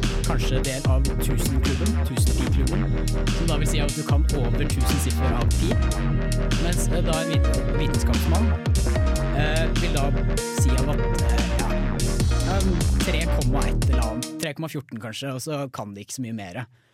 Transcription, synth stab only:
5.82 A#3 D#4 D#5
7.44 A#3 D#4 D#5
8.35 A#3 D#4 D#5
9.06 A#3 D#4 D#5
10.68 A#3 D#4 D#5
11.70 A#3 D#4 D#5
12.31 A#3 D#4 D#5
13.93 A#3 D#4 D#5

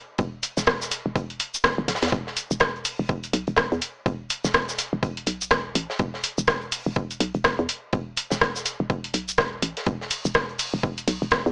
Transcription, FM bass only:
0.19 E1
0.57 E1
1.06 E1
1.78 G1
1.88 D1
2.03 E2
2.12 E1
2.51 E1
2.99 E1
3.33 B1
3.48 E1
3.72 E2
4.06 E1
4.45 E1
4.93 E1
5.27 B1
5.75 A1
6.00 E1
6.38 E1
6.86 E1
7.20 B1
7.35 E1
7.59 E2
7.93 E1
8.32 E1
8.80 E1
9.14 B1
9.62 A1
9.87 E1
10.25 E1
10.74 E1
11.08 B1
11.22 E1
11.46 E2

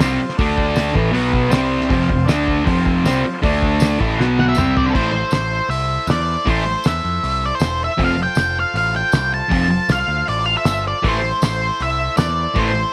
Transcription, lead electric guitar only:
4.40 F#5
4.49 E5
4.77 D5
4.86 A4
4.94 C5
5.33 C5
5.70 E5
6.11 D5
6.50 C5
6.87 E5
7.46 D5
7.55 C5
7.84 E5
8.04 F5
8.23 G5
8.60 F5
8.77 F5
8.96 G5
9.34 A5
9.71 A5
9.92 F5
10.29 D5
10.46 F5
10.57 E5
10.88 D5
11.09 C5
11.45 C5
11.82 E5
12.17 D5
12.59 C5

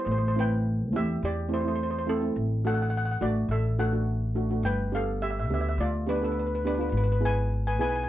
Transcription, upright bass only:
0.06 A1
0.93 E2
1.23 E2
2.36 A1
3.21 A1
3.49 A1
4.63 G1
5.50 D2
5.78 D2
6.92 G#1
7.80 B1

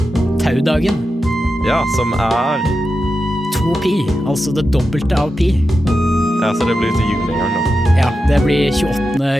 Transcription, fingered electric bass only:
0.16 F1
0.73 G#1
1.23 muted fingered electric bass stroke
1.43 G#1
1.60 G#1
2.15 G1
2.66 G#1
3.03 G#1
3.56 A#1
4.09 A#1
4.65 C2
4.80 A#1
5.01 C2
5.37 C2
5.54 D#1
5.70 E1
5.88 F1
6.81 muted fingered electric bass stroke
6.96 G1
7.67 F1
7.86 F2
8.23 C2
8.38 G#1
8.75 G#1

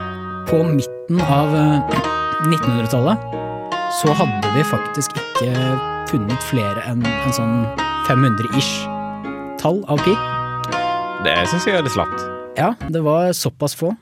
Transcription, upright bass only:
Already playing: F#2
1.18 D#2
1.53 D#2
2.60 A#1
4.04 G#1
4.39 G#1
5.49 D#2
7.01 C#2
7.38 C#2
8.50 G#1
9.97 B1
10.32 B1
11.39 F#2
12.80 C#2

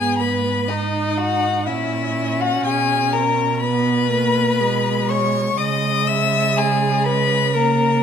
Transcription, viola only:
Already playing: B3
0.69 D#4
1.67 C#4
3.63 B3
4.11 A#3
4.60 G#3
5.58 G#3
7.56 A#3

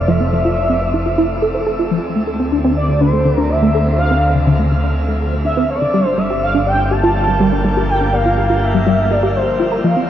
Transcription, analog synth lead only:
0.08 E5
2.77 D5
3.01 C5
3.38 A#4
3.50 E5
3.99 F5
5.45 E5
5.70 D5
6.07 C5
6.18 E5
6.43 F5
6.67 G5
6.91 A5
7.89 G5
8.14 F5
8.62 E5
9.11 D5
9.35 C5
9.84 F5

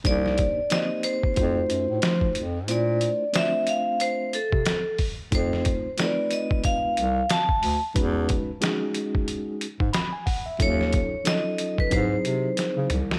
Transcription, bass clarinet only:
0.05 C2
1.37 F2
1.69 F#2
1.89 A2
2.03 F3
2.36 F2
2.68 A#2
4.52 C3
5.32 F2
6.97 C2
7.62 D2
7.96 E2
9.80 G#2
10.60 D#2
11.92 G#2
12.24 C3
12.77 C#3
12.91 C2

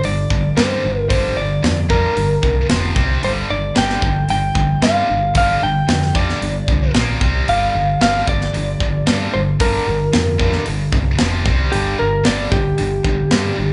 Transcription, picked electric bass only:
0.04 G1
0.31 G1
0.59 G2
0.85 G1
1.10 G1
1.37 G1
1.64 F2
2.17 G1
2.43 C2
2.71 F1
2.96 C2
3.24 G1
3.51 G1
3.77 G1
4.03 G1
4.29 G1
4.56 G1
4.83 G2
5.09 G1
5.35 G1
5.63 G1
5.89 F2
6.41 G1
6.68 C2
6.94 A#1
7.22 C2
7.49 G1
7.75 G1
8.01 G1
8.28 G1
8.55 G1
8.81 G1
9.08 G2
9.35 G1
9.61 G1
9.88 G1
10.15 F2
10.68 G1
10.93 C2
11.21 F1
11.46 C2
11.74 G1
12.00 G1
12.27 G1
12.52 G1
12.79 G1
13.05 G1
13.32 G2
13.58 G1

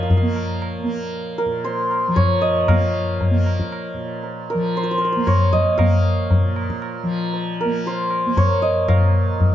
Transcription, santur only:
Already playing: A#4 C#5 D#5
0.03 F5
0.10 F5
0.17 F5
1.38 A#4
1.64 C5
2.16 C#5
2.41 D#5
2.69 F5
4.50 A#4
4.77 C5
4.84 C5
4.91 C5
4.98 C5
5.05 C5
5.12 C5
5.27 C#5
5.53 D#5
5.78 F5
7.61 A#4
7.87 C5
8.37 C#5
8.62 D#5
8.88 F5

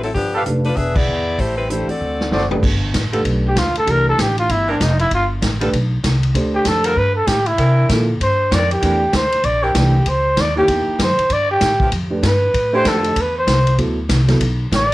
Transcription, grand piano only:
0.46 A3 D4 G4 B4
1.70 E3 A3 D4 G4
2.51 A3 D4 G4 B4
3.12 A3 D4 G4 B4
3.86 E3 A3 D4 G4
5.61 A3 D4 G4 B4
6.35 A3 D4 G4 C5
7.90 F3 A#3 E4 A4
8.82 E3 A3 D4 G4
9.75 E3 A3 D4 G4
10.55 A#3 D#4 E4 G4
12.10 A3 D4 G4 B4
12.73 A3 D4 G4 C5
13.78 F#3 B3 E4 A4
14.28 F#3 B3 E4 A4

